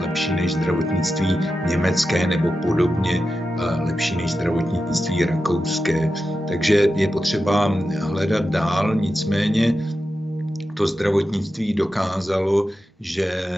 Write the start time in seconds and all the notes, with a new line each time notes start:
Already playing: D#3 G3 D#4 A#4 G5 A#5
0.03 A#3
0.32 D#3
0.61 G3
0.91 D#4
1.20 G3
1.50 G#3
1.64 A#3
1.79 D#4
2.09 G3
2.38 A#3
2.67 A#2 A#4 F5
2.97 F3
3.26 D#4
3.56 F3
3.86 A#3
4.16 D#4
4.46 F3
4.77 A#3
5.07 D#3 G5
5.38 G3
5.70 D#4
6.02 G3
6.34 A#3
6.67 D#4
7.00 G3
7.34 A#3
7.65 D#3 G3 D#4 A#4 G5 A#5
7.71 A#3 D#4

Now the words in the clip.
lepší než zdravotnictví německé nebo podobně lepší než zdravotnictví rakouské. Takže je potřeba hledat dál, nicméně to zdravotnictví dokázalo, že,